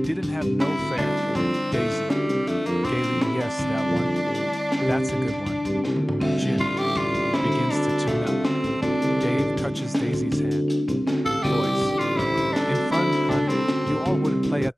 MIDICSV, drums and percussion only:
0, 0, Header, 1, 2, 480
1, 0, Start_track
1, 0, Key_signature, -1, "minor"
1, 0, Tempo, 373832
1, 1249, Time_signature, 7, 2, 24, 8
1, 18858, End_track
2, 0, Start_track
2, 0, Title_t, "Drums"
2, 52, Note_on_c, 9, 36, 58
2, 54, Note_on_c, 9, 42, 57
2, 181, Note_off_c, 9, 36, 0
2, 183, Note_off_c, 9, 42, 0
2, 293, Note_on_c, 9, 36, 86
2, 295, Note_on_c, 9, 42, 71
2, 422, Note_off_c, 9, 36, 0
2, 424, Note_off_c, 9, 42, 0
2, 533, Note_on_c, 9, 36, 69
2, 536, Note_on_c, 9, 42, 52
2, 662, Note_off_c, 9, 36, 0
2, 665, Note_off_c, 9, 42, 0
2, 772, Note_on_c, 9, 38, 86
2, 772, Note_on_c, 9, 42, 63
2, 901, Note_off_c, 9, 38, 0
2, 901, Note_off_c, 9, 42, 0
2, 1014, Note_on_c, 9, 36, 67
2, 1014, Note_on_c, 9, 38, 28
2, 1014, Note_on_c, 9, 42, 55
2, 1142, Note_off_c, 9, 36, 0
2, 1143, Note_off_c, 9, 38, 0
2, 1143, Note_off_c, 9, 42, 0
2, 1255, Note_on_c, 9, 36, 98
2, 1255, Note_on_c, 9, 42, 68
2, 1383, Note_off_c, 9, 36, 0
2, 1384, Note_off_c, 9, 42, 0
2, 1503, Note_on_c, 9, 38, 30
2, 1503, Note_on_c, 9, 42, 51
2, 1632, Note_off_c, 9, 38, 0
2, 1632, Note_off_c, 9, 42, 0
2, 1735, Note_on_c, 9, 36, 86
2, 1736, Note_on_c, 9, 42, 67
2, 1863, Note_off_c, 9, 36, 0
2, 1864, Note_off_c, 9, 42, 0
2, 1976, Note_on_c, 9, 42, 54
2, 2105, Note_off_c, 9, 42, 0
2, 2215, Note_on_c, 9, 42, 76
2, 2216, Note_on_c, 9, 36, 101
2, 2344, Note_off_c, 9, 42, 0
2, 2345, Note_off_c, 9, 36, 0
2, 2458, Note_on_c, 9, 38, 30
2, 2458, Note_on_c, 9, 42, 53
2, 2587, Note_off_c, 9, 38, 0
2, 2587, Note_off_c, 9, 42, 0
2, 2699, Note_on_c, 9, 38, 93
2, 2699, Note_on_c, 9, 42, 70
2, 2827, Note_off_c, 9, 38, 0
2, 2827, Note_off_c, 9, 42, 0
2, 2944, Note_on_c, 9, 38, 30
2, 2944, Note_on_c, 9, 42, 60
2, 3073, Note_off_c, 9, 38, 0
2, 3073, Note_off_c, 9, 42, 0
2, 3176, Note_on_c, 9, 42, 76
2, 3305, Note_off_c, 9, 42, 0
2, 3415, Note_on_c, 9, 42, 59
2, 3544, Note_off_c, 9, 42, 0
2, 3655, Note_on_c, 9, 36, 98
2, 3655, Note_on_c, 9, 42, 80
2, 3783, Note_off_c, 9, 36, 0
2, 3784, Note_off_c, 9, 42, 0
2, 3897, Note_on_c, 9, 42, 54
2, 4025, Note_off_c, 9, 42, 0
2, 4128, Note_on_c, 9, 38, 94
2, 4128, Note_on_c, 9, 42, 73
2, 4257, Note_off_c, 9, 38, 0
2, 4257, Note_off_c, 9, 42, 0
2, 4372, Note_on_c, 9, 42, 53
2, 4500, Note_off_c, 9, 42, 0
2, 4612, Note_on_c, 9, 36, 101
2, 4615, Note_on_c, 9, 42, 80
2, 4740, Note_off_c, 9, 36, 0
2, 4743, Note_off_c, 9, 42, 0
2, 4854, Note_on_c, 9, 42, 51
2, 4982, Note_off_c, 9, 42, 0
2, 5093, Note_on_c, 9, 36, 83
2, 5095, Note_on_c, 9, 42, 69
2, 5221, Note_off_c, 9, 36, 0
2, 5223, Note_off_c, 9, 42, 0
2, 5340, Note_on_c, 9, 42, 54
2, 5468, Note_off_c, 9, 42, 0
2, 5582, Note_on_c, 9, 42, 73
2, 5711, Note_off_c, 9, 42, 0
2, 5821, Note_on_c, 9, 42, 49
2, 5949, Note_off_c, 9, 42, 0
2, 6059, Note_on_c, 9, 38, 93
2, 6059, Note_on_c, 9, 42, 64
2, 6188, Note_off_c, 9, 38, 0
2, 6188, Note_off_c, 9, 42, 0
2, 6294, Note_on_c, 9, 36, 64
2, 6298, Note_on_c, 9, 42, 50
2, 6422, Note_off_c, 9, 36, 0
2, 6426, Note_off_c, 9, 42, 0
2, 6532, Note_on_c, 9, 42, 71
2, 6533, Note_on_c, 9, 36, 91
2, 6660, Note_off_c, 9, 42, 0
2, 6661, Note_off_c, 9, 36, 0
2, 6775, Note_on_c, 9, 36, 58
2, 6778, Note_on_c, 9, 38, 31
2, 6778, Note_on_c, 9, 42, 53
2, 6903, Note_off_c, 9, 36, 0
2, 6907, Note_off_c, 9, 38, 0
2, 6907, Note_off_c, 9, 42, 0
2, 7017, Note_on_c, 9, 36, 97
2, 7017, Note_on_c, 9, 42, 72
2, 7145, Note_off_c, 9, 36, 0
2, 7145, Note_off_c, 9, 42, 0
2, 7255, Note_on_c, 9, 36, 64
2, 7258, Note_on_c, 9, 42, 55
2, 7384, Note_off_c, 9, 36, 0
2, 7386, Note_off_c, 9, 42, 0
2, 7494, Note_on_c, 9, 38, 53
2, 7623, Note_off_c, 9, 38, 0
2, 7656, Note_on_c, 9, 47, 59
2, 7785, Note_off_c, 9, 47, 0
2, 7815, Note_on_c, 9, 43, 88
2, 7943, Note_off_c, 9, 43, 0
2, 7978, Note_on_c, 9, 36, 95
2, 7978, Note_on_c, 9, 49, 92
2, 8106, Note_off_c, 9, 36, 0
2, 8106, Note_off_c, 9, 49, 0
2, 8218, Note_on_c, 9, 42, 56
2, 8346, Note_off_c, 9, 42, 0
2, 8452, Note_on_c, 9, 38, 29
2, 8452, Note_on_c, 9, 42, 70
2, 8455, Note_on_c, 9, 36, 93
2, 8580, Note_off_c, 9, 38, 0
2, 8580, Note_off_c, 9, 42, 0
2, 8583, Note_off_c, 9, 36, 0
2, 8692, Note_on_c, 9, 42, 57
2, 8821, Note_off_c, 9, 42, 0
2, 8931, Note_on_c, 9, 42, 77
2, 8934, Note_on_c, 9, 36, 100
2, 9059, Note_off_c, 9, 42, 0
2, 9063, Note_off_c, 9, 36, 0
2, 9175, Note_on_c, 9, 36, 67
2, 9177, Note_on_c, 9, 42, 55
2, 9304, Note_off_c, 9, 36, 0
2, 9305, Note_off_c, 9, 42, 0
2, 9420, Note_on_c, 9, 38, 99
2, 9420, Note_on_c, 9, 42, 71
2, 9549, Note_off_c, 9, 38, 0
2, 9549, Note_off_c, 9, 42, 0
2, 9651, Note_on_c, 9, 38, 33
2, 9651, Note_on_c, 9, 42, 55
2, 9780, Note_off_c, 9, 38, 0
2, 9780, Note_off_c, 9, 42, 0
2, 9892, Note_on_c, 9, 42, 65
2, 10021, Note_off_c, 9, 42, 0
2, 10133, Note_on_c, 9, 42, 49
2, 10262, Note_off_c, 9, 42, 0
2, 10368, Note_on_c, 9, 38, 33
2, 10368, Note_on_c, 9, 42, 72
2, 10372, Note_on_c, 9, 36, 96
2, 10496, Note_off_c, 9, 38, 0
2, 10496, Note_off_c, 9, 42, 0
2, 10501, Note_off_c, 9, 36, 0
2, 10614, Note_on_c, 9, 42, 59
2, 10742, Note_off_c, 9, 42, 0
2, 10845, Note_on_c, 9, 38, 101
2, 10845, Note_on_c, 9, 42, 71
2, 10973, Note_off_c, 9, 38, 0
2, 10973, Note_off_c, 9, 42, 0
2, 11093, Note_on_c, 9, 36, 69
2, 11094, Note_on_c, 9, 38, 32
2, 11094, Note_on_c, 9, 42, 57
2, 11221, Note_off_c, 9, 36, 0
2, 11222, Note_off_c, 9, 38, 0
2, 11222, Note_off_c, 9, 42, 0
2, 11332, Note_on_c, 9, 36, 102
2, 11333, Note_on_c, 9, 42, 82
2, 11461, Note_off_c, 9, 36, 0
2, 11461, Note_off_c, 9, 42, 0
2, 11581, Note_on_c, 9, 42, 58
2, 11710, Note_off_c, 9, 42, 0
2, 11819, Note_on_c, 9, 42, 73
2, 11947, Note_off_c, 9, 42, 0
2, 12052, Note_on_c, 9, 36, 68
2, 12054, Note_on_c, 9, 42, 57
2, 12180, Note_off_c, 9, 36, 0
2, 12182, Note_off_c, 9, 42, 0
2, 12293, Note_on_c, 9, 36, 96
2, 12295, Note_on_c, 9, 42, 86
2, 12421, Note_off_c, 9, 36, 0
2, 12424, Note_off_c, 9, 42, 0
2, 12528, Note_on_c, 9, 38, 34
2, 12528, Note_on_c, 9, 42, 58
2, 12657, Note_off_c, 9, 38, 0
2, 12657, Note_off_c, 9, 42, 0
2, 12770, Note_on_c, 9, 38, 103
2, 12770, Note_on_c, 9, 42, 77
2, 12898, Note_off_c, 9, 38, 0
2, 12898, Note_off_c, 9, 42, 0
2, 13011, Note_on_c, 9, 36, 64
2, 13011, Note_on_c, 9, 42, 52
2, 13139, Note_off_c, 9, 36, 0
2, 13139, Note_off_c, 9, 42, 0
2, 13247, Note_on_c, 9, 42, 72
2, 13252, Note_on_c, 9, 36, 98
2, 13376, Note_off_c, 9, 42, 0
2, 13381, Note_off_c, 9, 36, 0
2, 13496, Note_on_c, 9, 42, 51
2, 13624, Note_off_c, 9, 42, 0
2, 13737, Note_on_c, 9, 42, 77
2, 13866, Note_off_c, 9, 42, 0
2, 13975, Note_on_c, 9, 36, 71
2, 13979, Note_on_c, 9, 42, 50
2, 14104, Note_off_c, 9, 36, 0
2, 14107, Note_off_c, 9, 42, 0
2, 14219, Note_on_c, 9, 38, 104
2, 14219, Note_on_c, 9, 42, 69
2, 14348, Note_off_c, 9, 38, 0
2, 14348, Note_off_c, 9, 42, 0
2, 14456, Note_on_c, 9, 36, 71
2, 14461, Note_on_c, 9, 42, 51
2, 14584, Note_off_c, 9, 36, 0
2, 14589, Note_off_c, 9, 42, 0
2, 14695, Note_on_c, 9, 36, 98
2, 14697, Note_on_c, 9, 42, 76
2, 14823, Note_off_c, 9, 36, 0
2, 14825, Note_off_c, 9, 42, 0
2, 14939, Note_on_c, 9, 38, 32
2, 14939, Note_on_c, 9, 42, 56
2, 15068, Note_off_c, 9, 38, 0
2, 15068, Note_off_c, 9, 42, 0
2, 15172, Note_on_c, 9, 36, 92
2, 15176, Note_on_c, 9, 42, 75
2, 15301, Note_off_c, 9, 36, 0
2, 15304, Note_off_c, 9, 42, 0
2, 15417, Note_on_c, 9, 38, 35
2, 15417, Note_on_c, 9, 42, 62
2, 15546, Note_off_c, 9, 38, 0
2, 15546, Note_off_c, 9, 42, 0
2, 15653, Note_on_c, 9, 36, 98
2, 15657, Note_on_c, 9, 42, 82
2, 15781, Note_off_c, 9, 36, 0
2, 15786, Note_off_c, 9, 42, 0
2, 15889, Note_on_c, 9, 42, 59
2, 15891, Note_on_c, 9, 36, 67
2, 16018, Note_off_c, 9, 42, 0
2, 16019, Note_off_c, 9, 36, 0
2, 16129, Note_on_c, 9, 38, 94
2, 16129, Note_on_c, 9, 42, 86
2, 16257, Note_off_c, 9, 38, 0
2, 16257, Note_off_c, 9, 42, 0
2, 16370, Note_on_c, 9, 42, 61
2, 16498, Note_off_c, 9, 42, 0
2, 16608, Note_on_c, 9, 42, 76
2, 16737, Note_off_c, 9, 42, 0
2, 16852, Note_on_c, 9, 38, 32
2, 16852, Note_on_c, 9, 42, 53
2, 16981, Note_off_c, 9, 38, 0
2, 16981, Note_off_c, 9, 42, 0
2, 17091, Note_on_c, 9, 36, 97
2, 17094, Note_on_c, 9, 38, 32
2, 17094, Note_on_c, 9, 42, 79
2, 17219, Note_off_c, 9, 36, 0
2, 17223, Note_off_c, 9, 38, 0
2, 17223, Note_off_c, 9, 42, 0
2, 17332, Note_on_c, 9, 42, 59
2, 17461, Note_off_c, 9, 42, 0
2, 17570, Note_on_c, 9, 38, 96
2, 17570, Note_on_c, 9, 42, 74
2, 17699, Note_off_c, 9, 38, 0
2, 17699, Note_off_c, 9, 42, 0
2, 17810, Note_on_c, 9, 36, 69
2, 17810, Note_on_c, 9, 42, 53
2, 17938, Note_off_c, 9, 36, 0
2, 17938, Note_off_c, 9, 42, 0
2, 18048, Note_on_c, 9, 42, 74
2, 18050, Note_on_c, 9, 36, 104
2, 18176, Note_off_c, 9, 42, 0
2, 18178, Note_off_c, 9, 36, 0
2, 18291, Note_on_c, 9, 38, 31
2, 18291, Note_on_c, 9, 42, 53
2, 18420, Note_off_c, 9, 38, 0
2, 18420, Note_off_c, 9, 42, 0
2, 18530, Note_on_c, 9, 38, 29
2, 18530, Note_on_c, 9, 42, 68
2, 18658, Note_off_c, 9, 38, 0
2, 18658, Note_off_c, 9, 42, 0
2, 18771, Note_on_c, 9, 36, 67
2, 18775, Note_on_c, 9, 42, 58
2, 18858, Note_off_c, 9, 36, 0
2, 18858, Note_off_c, 9, 42, 0
2, 18858, End_track
0, 0, End_of_file